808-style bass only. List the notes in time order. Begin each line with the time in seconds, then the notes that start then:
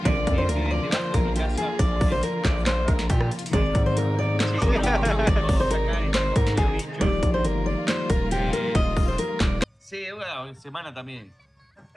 0.05 A#1
0.27 F2
0.49 D2
1.14 A#1
1.79 A#1
2.01 A#1
2.44 A#1
2.88 A#1
3.10 A#2
3.53 G#1
3.75 G#2
4.62 G#1
5.27 G#1
5.49 G#1
6.36 G#2
6.58 G#1
7.01 D#1
7.23 A#1
7.44 G1
8.10 D#1
8.75 D#1
8.97 D#1
9.40 D#1